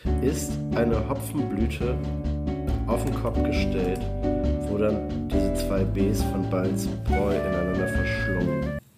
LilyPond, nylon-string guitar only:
\new Staff \with { instrumentName = "Nylon-string guitar" } { \time 4/4 \key d \major \tempo 4 = 137 << { <a cis' fis'>4 r8 <a cis' fis'>4. <a cis' fis'>8 r8 | <a cis' fis'>4 r8 <a cis' fis'>4 <a cis' fis'>4 <b d' fis'>8~ | <b d' fis'>4. <b d' fis'>4. <b d' fis'>4 | <b d' g'>4 r8 <g cis' e'>4. <g cis' e'>8 r8 |
<a fis'>4. <a cis' fis'>4. <fis c' e'>8 r8 | } \\ { d2 a,2 | d2 a,2 | g2 d2 | e2 a,2 |
d2 a,4 r4 | } >> }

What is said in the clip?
ist eine Hopfenblüte auf den Kopf gestellt, wo dann diese zwei Bs von Balzbräu ineinander verschlungen